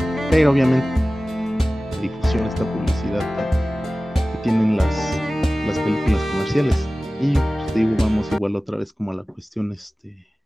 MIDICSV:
0, 0, Header, 1, 6, 480
1, 0, Start_track
1, 0, Key_signature, -1, "major"
1, 0, Tempo, 638978
1, 1680, Time_signature, 4, 2, 24, 8
1, 6296, End_track
2, 0, Start_track
2, 0, Title_t, "Grand piano"
2, 0, Program_c, 0, 0
2, 0, Control_c, 0, 64, 127
2, 0, Note_on_c, 0, 29, 55
2, 0, Note_on_c, 0, 41, 54
2, 0, Note_on_c, 0, 53, 55
2, 0, Note_on_c, 0, 64, 60
2, 0, Note_on_c, 0, 69, 65
2, 444, Note_off_c, 0, 64, 0
2, 446, Note_off_c, 0, 53, 0
2, 449, Note_off_c, 0, 69, 0
2, 474, Note_on_c, 0, 64, 66
2, 475, Note_on_c, 0, 53, 61
2, 478, Note_on_c, 0, 69, 70
2, 1387, Note_off_c, 0, 53, 0
2, 1387, Note_off_c, 0, 64, 0
2, 1389, Note_off_c, 0, 69, 0
2, 1649, Note_off_c, 0, 29, 0
2, 1650, Note_off_c, 0, 41, 0
2, 1678, Note_on_c, 0, 64, 78
2, 1683, Note_on_c, 0, 29, 68
2, 1685, Note_on_c, 0, 53, 71
2, 1686, Note_on_c, 0, 41, 69
2, 1689, Note_on_c, 0, 69, 82
2, 2362, Note_off_c, 0, 64, 0
2, 2365, Note_off_c, 0, 53, 0
2, 2367, Note_off_c, 0, 69, 0
2, 2400, Note_on_c, 0, 64, 77
2, 2401, Note_on_c, 0, 65, 71
2, 2404, Note_on_c, 0, 67, 91
2, 2526, Note_off_c, 0, 64, 0
2, 2527, Note_off_c, 0, 65, 0
2, 2529, Note_off_c, 0, 67, 0
2, 2535, Note_on_c, 0, 76, 83
2, 2537, Note_on_c, 0, 53, 82
2, 2543, Note_on_c, 0, 72, 95
2, 2883, Note_on_c, 0, 77, 58
2, 3105, Note_off_c, 0, 77, 0
2, 3123, Note_on_c, 0, 79, 72
2, 3345, Note_off_c, 0, 79, 0
2, 3366, Note_on_c, 0, 81, 67
2, 3431, Note_off_c, 0, 76, 0
2, 3433, Note_off_c, 0, 53, 0
2, 3436, Note_off_c, 0, 72, 0
2, 3572, Note_off_c, 0, 29, 0
2, 3574, Note_off_c, 0, 41, 0
2, 3587, Note_off_c, 0, 81, 0
2, 3609, Note_on_c, 0, 63, 67
2, 3610, Control_c, 0, 64, 0
2, 3612, Note_on_c, 0, 51, 55
2, 3613, Note_on_c, 0, 67, 58
2, 3614, Note_on_c, 0, 39, 55
2, 3618, Note_on_c, 0, 70, 77
2, 3729, Note_off_c, 0, 67, 0
2, 3731, Note_off_c, 0, 63, 0
2, 3734, Control_c, 0, 64, 127
2, 3736, Note_off_c, 0, 70, 0
2, 3737, Note_on_c, 0, 58, 60
2, 3740, Note_on_c, 0, 67, 58
2, 3743, Note_on_c, 0, 81, 71
2, 4291, Note_off_c, 0, 58, 0
2, 4292, Note_off_c, 0, 67, 0
2, 4293, Note_off_c, 0, 81, 0
2, 4322, Note_on_c, 0, 63, 67
2, 4327, Note_on_c, 0, 67, 66
2, 4329, Note_on_c, 0, 70, 78
2, 5232, Note_off_c, 0, 63, 0
2, 5234, Note_off_c, 0, 67, 0
2, 5235, Note_off_c, 0, 70, 0
2, 5497, Note_off_c, 0, 51, 0
2, 5498, Note_off_c, 0, 39, 0
2, 5523, Note_on_c, 0, 39, 73
2, 5525, Note_on_c, 0, 63, 82
2, 5528, Note_on_c, 0, 67, 73
2, 5530, Note_on_c, 0, 51, 72
2, 5532, Note_on_c, 0, 70, 94
2, 6205, Note_off_c, 0, 63, 0
2, 6207, Note_off_c, 0, 67, 0
2, 6209, Note_off_c, 0, 70, 0
2, 6245, Note_on_c, 0, 63, 85
2, 6248, Note_on_c, 0, 67, 77
2, 6250, Note_on_c, 0, 70, 91
2, 6296, Note_off_c, 0, 39, 0
2, 6296, Note_off_c, 0, 51, 0
2, 6296, Note_off_c, 0, 63, 0
2, 6296, Note_off_c, 0, 67, 0
2, 6296, Note_off_c, 0, 70, 0
2, 6296, End_track
3, 0, Start_track
3, 0, Title_t, "Steel-string acoustic guitar"
3, 0, Program_c, 1, 25
3, 0, Note_on_c, 1, 69, 52
3, 6, Note_on_c, 1, 64, 47
3, 16, Note_on_c, 1, 60, 44
3, 238, Note_off_c, 1, 60, 0
3, 238, Note_off_c, 1, 69, 0
3, 241, Note_off_c, 1, 64, 0
3, 241, Note_on_c, 1, 53, 71
3, 244, Note_on_c, 1, 57, 68
3, 247, Note_on_c, 1, 60, 72
3, 250, Note_on_c, 1, 64, 85
3, 254, Note_on_c, 1, 69, 73
3, 471, Note_off_c, 1, 69, 0
3, 480, Note_off_c, 1, 53, 0
3, 480, Note_on_c, 1, 69, 54
3, 482, Note_off_c, 1, 57, 0
3, 482, Note_off_c, 1, 64, 0
3, 484, Note_off_c, 1, 60, 0
3, 491, Note_on_c, 1, 64, 52
3, 496, Note_on_c, 1, 60, 49
3, 716, Note_off_c, 1, 60, 0
3, 717, Note_on_c, 1, 57, 54
3, 720, Note_off_c, 1, 69, 0
3, 722, Note_off_c, 1, 64, 0
3, 725, Note_on_c, 1, 60, 65
3, 731, Note_on_c, 1, 64, 57
3, 739, Note_on_c, 1, 69, 67
3, 947, Note_off_c, 1, 69, 0
3, 956, Note_on_c, 1, 69, 50
3, 958, Note_off_c, 1, 57, 0
3, 958, Note_off_c, 1, 64, 0
3, 962, Note_off_c, 1, 60, 0
3, 967, Note_on_c, 1, 64, 46
3, 974, Note_on_c, 1, 60, 42
3, 1197, Note_off_c, 1, 60, 0
3, 1198, Note_off_c, 1, 69, 0
3, 1200, Note_on_c, 1, 53, 77
3, 1203, Note_off_c, 1, 64, 0
3, 1204, Note_on_c, 1, 57, 81
3, 1206, Note_on_c, 1, 60, 74
3, 1212, Note_on_c, 1, 64, 92
3, 1212, Note_on_c, 1, 69, 80
3, 1428, Note_off_c, 1, 69, 0
3, 1437, Note_on_c, 1, 69, 60
3, 1438, Note_off_c, 1, 64, 0
3, 1440, Note_off_c, 1, 53, 0
3, 1442, Note_off_c, 1, 57, 0
3, 1443, Note_off_c, 1, 60, 0
3, 1447, Note_on_c, 1, 64, 50
3, 1454, Note_on_c, 1, 60, 44
3, 1677, Note_off_c, 1, 60, 0
3, 1678, Note_off_c, 1, 69, 0
3, 1680, Note_on_c, 1, 53, 74
3, 1684, Note_off_c, 1, 64, 0
3, 1684, Note_on_c, 1, 57, 83
3, 1686, Note_on_c, 1, 60, 80
3, 1691, Note_on_c, 1, 64, 78
3, 1693, Note_on_c, 1, 69, 90
3, 1916, Note_off_c, 1, 69, 0
3, 1920, Note_off_c, 1, 53, 0
3, 1922, Note_off_c, 1, 57, 0
3, 1923, Note_off_c, 1, 60, 0
3, 1923, Note_off_c, 1, 64, 0
3, 1925, Note_on_c, 1, 69, 53
3, 1932, Note_on_c, 1, 64, 49
3, 1942, Note_on_c, 1, 60, 42
3, 2160, Note_off_c, 1, 60, 0
3, 2160, Note_off_c, 1, 64, 0
3, 2162, Note_on_c, 1, 53, 72
3, 2163, Note_off_c, 1, 69, 0
3, 2166, Note_on_c, 1, 57, 71
3, 2169, Note_on_c, 1, 60, 71
3, 2169, Note_on_c, 1, 64, 83
3, 2173, Note_on_c, 1, 69, 81
3, 2396, Note_off_c, 1, 69, 0
3, 2401, Note_off_c, 1, 53, 0
3, 2403, Note_off_c, 1, 57, 0
3, 2405, Note_off_c, 1, 60, 0
3, 2405, Note_off_c, 1, 64, 0
3, 2405, Note_on_c, 1, 69, 57
3, 2415, Note_on_c, 1, 64, 54
3, 2423, Note_on_c, 1, 60, 43
3, 2643, Note_off_c, 1, 69, 0
3, 2646, Note_off_c, 1, 60, 0
3, 2647, Note_on_c, 1, 57, 64
3, 2648, Note_off_c, 1, 64, 0
3, 2655, Note_on_c, 1, 60, 65
3, 2662, Note_on_c, 1, 64, 64
3, 2665, Note_on_c, 1, 69, 75
3, 2875, Note_off_c, 1, 69, 0
3, 2884, Note_off_c, 1, 57, 0
3, 2884, Note_on_c, 1, 69, 58
3, 2886, Note_off_c, 1, 64, 0
3, 2888, Note_off_c, 1, 60, 0
3, 2895, Note_on_c, 1, 64, 53
3, 2905, Note_on_c, 1, 60, 49
3, 3122, Note_off_c, 1, 60, 0
3, 3122, Note_off_c, 1, 69, 0
3, 3123, Note_on_c, 1, 53, 79
3, 3126, Note_off_c, 1, 64, 0
3, 3127, Note_on_c, 1, 57, 81
3, 3131, Note_on_c, 1, 60, 74
3, 3135, Note_on_c, 1, 64, 93
3, 3136, Note_on_c, 1, 69, 87
3, 3354, Note_off_c, 1, 69, 0
3, 3362, Note_off_c, 1, 53, 0
3, 3363, Note_on_c, 1, 69, 56
3, 3364, Note_off_c, 1, 57, 0
3, 3366, Note_off_c, 1, 60, 0
3, 3368, Note_off_c, 1, 64, 0
3, 3377, Note_on_c, 1, 64, 55
3, 3383, Note_on_c, 1, 60, 46
3, 3602, Note_off_c, 1, 69, 0
3, 3604, Note_on_c, 1, 51, 73
3, 3608, Note_off_c, 1, 60, 0
3, 3609, Note_off_c, 1, 64, 0
3, 3609, Note_on_c, 1, 55, 76
3, 3611, Note_on_c, 1, 63, 84
3, 3614, Note_on_c, 1, 67, 94
3, 3616, Note_on_c, 1, 70, 84
3, 3836, Note_off_c, 1, 70, 0
3, 3842, Note_off_c, 1, 51, 0
3, 3845, Note_off_c, 1, 55, 0
3, 3845, Note_on_c, 1, 70, 54
3, 3846, Note_off_c, 1, 63, 0
3, 3846, Note_off_c, 1, 67, 0
3, 3855, Note_on_c, 1, 67, 49
3, 3865, Note_on_c, 1, 63, 41
3, 4083, Note_off_c, 1, 63, 0
3, 4083, Note_off_c, 1, 70, 0
3, 4083, Note_on_c, 1, 51, 76
3, 4088, Note_off_c, 1, 67, 0
3, 4089, Note_on_c, 1, 55, 73
3, 4092, Note_on_c, 1, 63, 84
3, 4095, Note_on_c, 1, 70, 90
3, 4097, Note_on_c, 1, 67, 77
3, 4313, Note_off_c, 1, 70, 0
3, 4322, Note_off_c, 1, 51, 0
3, 4322, Note_on_c, 1, 70, 65
3, 4324, Note_off_c, 1, 67, 0
3, 4325, Note_off_c, 1, 55, 0
3, 4326, Note_off_c, 1, 63, 0
3, 4333, Note_on_c, 1, 67, 58
3, 4343, Note_on_c, 1, 63, 52
3, 4562, Note_off_c, 1, 70, 0
3, 4563, Note_off_c, 1, 63, 0
3, 4565, Note_on_c, 1, 55, 63
3, 4567, Note_off_c, 1, 67, 0
3, 4572, Note_on_c, 1, 63, 66
3, 4576, Note_on_c, 1, 67, 70
3, 4581, Note_on_c, 1, 70, 71
3, 4796, Note_off_c, 1, 70, 0
3, 4803, Note_off_c, 1, 55, 0
3, 4805, Note_on_c, 1, 70, 60
3, 4806, Note_off_c, 1, 67, 0
3, 4807, Note_off_c, 1, 63, 0
3, 4815, Note_on_c, 1, 67, 54
3, 4821, Note_on_c, 1, 63, 48
3, 5037, Note_off_c, 1, 63, 0
3, 5041, Note_on_c, 1, 51, 74
3, 5042, Note_off_c, 1, 67, 0
3, 5043, Note_off_c, 1, 70, 0
3, 5046, Note_on_c, 1, 55, 82
3, 5046, Note_on_c, 1, 63, 81
3, 5051, Note_on_c, 1, 67, 89
3, 5053, Note_on_c, 1, 70, 93
3, 5268, Note_off_c, 1, 70, 0
3, 5277, Note_off_c, 1, 67, 0
3, 5277, Note_on_c, 1, 70, 57
3, 5281, Note_off_c, 1, 51, 0
3, 5284, Note_off_c, 1, 55, 0
3, 5284, Note_off_c, 1, 63, 0
3, 5286, Note_on_c, 1, 67, 50
3, 5294, Note_on_c, 1, 63, 48
3, 5518, Note_off_c, 1, 63, 0
3, 5519, Note_off_c, 1, 70, 0
3, 5519, Note_on_c, 1, 51, 86
3, 5521, Note_off_c, 1, 67, 0
3, 5524, Note_on_c, 1, 55, 81
3, 5527, Note_on_c, 1, 63, 88
3, 5529, Note_on_c, 1, 70, 91
3, 5530, Note_on_c, 1, 67, 90
3, 5746, Note_off_c, 1, 70, 0
3, 5754, Note_off_c, 1, 67, 0
3, 5755, Note_on_c, 1, 70, 57
3, 5760, Note_off_c, 1, 51, 0
3, 5762, Note_off_c, 1, 63, 0
3, 5763, Note_off_c, 1, 55, 0
3, 5763, Note_on_c, 1, 67, 50
3, 5771, Note_on_c, 1, 63, 46
3, 5997, Note_off_c, 1, 67, 0
3, 5998, Note_off_c, 1, 63, 0
3, 5998, Note_off_c, 1, 70, 0
3, 6000, Note_on_c, 1, 51, 77
3, 6002, Note_on_c, 1, 55, 81
3, 6006, Note_on_c, 1, 67, 85
3, 6007, Note_on_c, 1, 63, 78
3, 6013, Note_on_c, 1, 70, 83
3, 6226, Note_off_c, 1, 70, 0
3, 6235, Note_on_c, 1, 70, 58
3, 6236, Note_off_c, 1, 67, 0
3, 6241, Note_off_c, 1, 51, 0
3, 6242, Note_off_c, 1, 55, 0
3, 6244, Note_off_c, 1, 63, 0
3, 6245, Note_on_c, 1, 67, 52
3, 6253, Note_on_c, 1, 63, 49
3, 6296, Note_off_c, 1, 63, 0
3, 6296, Note_off_c, 1, 67, 0
3, 6296, Note_off_c, 1, 70, 0
3, 6296, End_track
4, 0, Start_track
4, 0, Title_t, "Cello"
4, 0, Program_c, 2, 42
4, 0, Note_on_c, 2, 60, 91
4, 129, Note_on_c, 2, 62, 93
4, 140, Note_off_c, 2, 60, 0
4, 223, Note_on_c, 2, 60, 90
4, 234, Note_off_c, 2, 62, 0
4, 715, Note_on_c, 2, 57, 84
4, 726, Note_off_c, 2, 60, 0
4, 1437, Note_off_c, 2, 57, 0
4, 3605, Note_on_c, 2, 62, 88
4, 3974, Note_on_c, 2, 63, 94
4, 3985, Note_off_c, 2, 62, 0
4, 4567, Note_on_c, 2, 67, 105
4, 4578, Note_off_c, 2, 63, 0
4, 5044, Note_off_c, 2, 67, 0
4, 6296, End_track
5, 0, Start_track
5, 0, Title_t, "String section"
5, 0, Program_c, 3, 48
5, 0, Note_on_c, 3, 48, 66
5, 0, Note_on_c, 3, 53, 56
5, 0, Note_on_c, 3, 57, 61
5, 0, Note_on_c, 3, 60, 56
5, 0, Note_on_c, 3, 69, 72
5, 3565, Note_off_c, 3, 57, 0
5, 3565, Note_off_c, 3, 60, 0
5, 3566, Note_off_c, 3, 48, 0
5, 3566, Note_off_c, 3, 53, 0
5, 3568, Note_off_c, 3, 69, 0
5, 3601, Note_on_c, 3, 55, 68
5, 3602, Note_on_c, 3, 51, 65
5, 3602, Note_on_c, 3, 67, 82
5, 3606, Note_on_c, 3, 58, 61
5, 3609, Note_on_c, 3, 46, 71
5, 6296, Note_off_c, 3, 46, 0
5, 6296, Note_off_c, 3, 51, 0
5, 6296, Note_off_c, 3, 55, 0
5, 6296, Note_off_c, 3, 58, 0
5, 6296, Note_off_c, 3, 67, 0
5, 6296, End_track
6, 0, Start_track
6, 0, Title_t, "Drums"
6, 0, Note_on_c, 9, 42, 56
6, 0, Note_on_c, 9, 43, 60
6, 72, Note_off_c, 9, 42, 0
6, 72, Note_off_c, 9, 43, 0
6, 238, Note_on_c, 9, 38, 91
6, 239, Note_on_c, 9, 42, 68
6, 240, Note_on_c, 9, 36, 98
6, 313, Note_off_c, 9, 38, 0
6, 314, Note_off_c, 9, 42, 0
6, 315, Note_off_c, 9, 36, 0
6, 481, Note_on_c, 9, 43, 56
6, 484, Note_on_c, 9, 42, 62
6, 556, Note_off_c, 9, 43, 0
6, 559, Note_off_c, 9, 42, 0
6, 723, Note_on_c, 9, 36, 98
6, 725, Note_on_c, 9, 42, 75
6, 798, Note_off_c, 9, 36, 0
6, 800, Note_off_c, 9, 42, 0
6, 964, Note_on_c, 9, 42, 77
6, 1039, Note_off_c, 9, 42, 0
6, 1096, Note_on_c, 9, 42, 48
6, 1171, Note_off_c, 9, 42, 0
6, 1199, Note_on_c, 9, 38, 94
6, 1200, Note_on_c, 9, 36, 100
6, 1201, Note_on_c, 9, 42, 73
6, 1274, Note_off_c, 9, 38, 0
6, 1275, Note_off_c, 9, 36, 0
6, 1276, Note_off_c, 9, 42, 0
6, 1441, Note_on_c, 9, 42, 60
6, 1443, Note_on_c, 9, 38, 30
6, 1443, Note_on_c, 9, 43, 54
6, 1516, Note_off_c, 9, 42, 0
6, 1518, Note_off_c, 9, 43, 0
6, 1519, Note_off_c, 9, 38, 0
6, 1679, Note_on_c, 9, 42, 78
6, 1681, Note_on_c, 9, 36, 97
6, 1754, Note_off_c, 9, 42, 0
6, 1756, Note_off_c, 9, 36, 0
6, 1924, Note_on_c, 9, 42, 53
6, 1924, Note_on_c, 9, 43, 58
6, 1999, Note_off_c, 9, 42, 0
6, 1999, Note_off_c, 9, 43, 0
6, 2158, Note_on_c, 9, 38, 94
6, 2158, Note_on_c, 9, 42, 76
6, 2162, Note_on_c, 9, 36, 104
6, 2233, Note_off_c, 9, 38, 0
6, 2233, Note_off_c, 9, 42, 0
6, 2237, Note_off_c, 9, 36, 0
6, 2405, Note_on_c, 9, 43, 58
6, 2407, Note_on_c, 9, 42, 62
6, 2480, Note_off_c, 9, 43, 0
6, 2483, Note_off_c, 9, 42, 0
6, 2643, Note_on_c, 9, 42, 72
6, 2645, Note_on_c, 9, 36, 96
6, 2718, Note_off_c, 9, 42, 0
6, 2720, Note_off_c, 9, 36, 0
6, 2886, Note_on_c, 9, 42, 74
6, 2961, Note_off_c, 9, 42, 0
6, 3121, Note_on_c, 9, 38, 96
6, 3122, Note_on_c, 9, 36, 98
6, 3123, Note_on_c, 9, 42, 75
6, 3197, Note_off_c, 9, 36, 0
6, 3197, Note_off_c, 9, 38, 0
6, 3198, Note_off_c, 9, 42, 0
6, 3363, Note_on_c, 9, 42, 60
6, 3365, Note_on_c, 9, 38, 30
6, 3438, Note_off_c, 9, 42, 0
6, 3440, Note_off_c, 9, 38, 0
6, 3604, Note_on_c, 9, 36, 100
6, 3604, Note_on_c, 9, 42, 81
6, 3679, Note_off_c, 9, 36, 0
6, 3680, Note_off_c, 9, 42, 0
6, 3847, Note_on_c, 9, 42, 57
6, 3847, Note_on_c, 9, 43, 62
6, 3922, Note_off_c, 9, 42, 0
6, 3922, Note_off_c, 9, 43, 0
6, 4081, Note_on_c, 9, 38, 100
6, 4081, Note_on_c, 9, 42, 74
6, 4084, Note_on_c, 9, 36, 109
6, 4156, Note_off_c, 9, 38, 0
6, 4157, Note_off_c, 9, 42, 0
6, 4159, Note_off_c, 9, 36, 0
6, 4324, Note_on_c, 9, 43, 56
6, 4327, Note_on_c, 9, 42, 62
6, 4399, Note_off_c, 9, 43, 0
6, 4402, Note_off_c, 9, 42, 0
6, 4565, Note_on_c, 9, 36, 102
6, 4565, Note_on_c, 9, 42, 78
6, 4640, Note_off_c, 9, 42, 0
6, 4641, Note_off_c, 9, 36, 0
6, 4805, Note_on_c, 9, 42, 79
6, 4880, Note_off_c, 9, 42, 0
6, 4941, Note_on_c, 9, 42, 51
6, 5016, Note_off_c, 9, 42, 0
6, 5043, Note_on_c, 9, 36, 110
6, 5044, Note_on_c, 9, 38, 98
6, 5045, Note_on_c, 9, 42, 69
6, 5118, Note_off_c, 9, 36, 0
6, 5119, Note_off_c, 9, 38, 0
6, 5120, Note_off_c, 9, 42, 0
6, 5284, Note_on_c, 9, 42, 62
6, 5359, Note_off_c, 9, 42, 0
6, 5522, Note_on_c, 9, 42, 83
6, 5523, Note_on_c, 9, 36, 107
6, 5597, Note_off_c, 9, 42, 0
6, 5598, Note_off_c, 9, 36, 0
6, 5767, Note_on_c, 9, 42, 55
6, 5767, Note_on_c, 9, 43, 64
6, 5842, Note_off_c, 9, 43, 0
6, 5843, Note_off_c, 9, 42, 0
6, 6000, Note_on_c, 9, 38, 98
6, 6001, Note_on_c, 9, 42, 72
6, 6003, Note_on_c, 9, 36, 106
6, 6075, Note_off_c, 9, 38, 0
6, 6076, Note_off_c, 9, 42, 0
6, 6078, Note_off_c, 9, 36, 0
6, 6243, Note_on_c, 9, 43, 55
6, 6245, Note_on_c, 9, 42, 65
6, 6296, Note_off_c, 9, 42, 0
6, 6296, Note_off_c, 9, 43, 0
6, 6296, End_track
0, 0, End_of_file